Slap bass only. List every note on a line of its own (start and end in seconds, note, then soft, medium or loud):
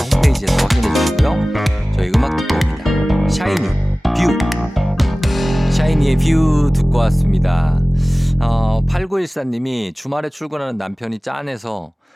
0.12 0.35 F1 medium
0.47 0.63 F1 loud
0.83 1.07 D#2 loud
1.19 1.42 G#1 medium
1.54 1.80 G#2 medium
1.78 2.02 G#1 medium
2.14 2.38 D#2 loud
2.50 2.73 D#2 medium
2.85 3.01 G1 medium
3.09 3.33 G1 medium
3.45 3.70 G2 medium
3.69 3.92 G1 medium
4.04 4.28 A#1 loud
4.40 4.64 A#1 medium
4.76 4.92 G1 medium
5.00 5.13 F1 medium
5.24 8.97 F1 medium